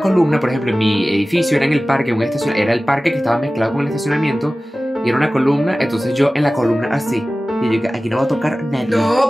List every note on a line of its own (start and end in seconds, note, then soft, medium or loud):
0.09 0.29 A3 medium
0.09 0.28 A4 medium
0.30 0.50 A#3 medium
0.30 0.50 A#4 medium
0.51 0.71 G3 medium
0.51 0.71 G4 medium
0.72 0.92 A3 medium
0.72 0.92 A4 loud
0.93 1.14 A#3 medium
0.93 1.13 A#4 medium
1.35 1.56 C4 medium
1.35 1.55 C5 medium
1.57 2.17 A#3 medium
1.57 2.16 A#4 loud
2.20 2.40 D4 medium
2.20 2.40 D5 medium
2.41 2.61 A3 medium
2.41 2.61 A4 loud
2.62 2.83 A#3 medium
2.62 2.82 A#4 medium
3.04 3.25 C4 medium
3.04 3.24 C5 medium
3.26 3.46 D4 medium
3.26 3.45 D5 medium
3.46 3.67 A3 medium
3.46 3.66 A4 medium
3.68 3.88 A#3 medium
3.68 3.88 A#4 medium
3.89 4.09 G3 medium
3.89 4.09 G4 medium
4.11 4.31 A3 medium
4.11 4.30 A4 loud
4.31 4.51 A#3 medium
4.31 4.51 A#4 medium
4.74 4.94 C4 medium
4.74 4.93 C5 medium
4.95 5.55 A3 medium
4.95 5.54 A4 medium
5.58 5.78 D4 medium
5.58 5.78 D5 medium
5.79 5.99 A#3 medium
5.79 5.99 A#4 loud
6.01 6.21 C4 medium
6.01 6.20 C5 medium
6.42 6.63 D4 medium
6.42 6.62 D5 medium
6.63 6.84 D#4 medium
6.63 6.83 D#5 medium
6.84 7.05 A3 medium
6.84 7.04 A4 medium
7.06 7.26 A#3 medium
7.06 7.26 A#4 medium
7.27 7.47 G3 medium
7.27 7.47 G4 medium
7.48 7.68 A3 medium
7.48 7.68 A4 medium
7.69 7.90 A#3 medium
7.69 7.89 A#4 medium
8.11 8.32 C4 medium
8.11 8.31 C5 medium
8.33 8.93 A#3 medium
8.33 8.92 A#4 medium
8.96 9.16 D4 medium
8.96 9.16 D5 medium
9.17 9.20 A4 loud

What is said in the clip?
columna, por ejemplo, en mi edificio era en el parque, un estacion... era el parque que estaba mezclado con el estacionamiento y era una columna, entonces yo en la columna así. Y yo que aquí no va a tocar nadie. No,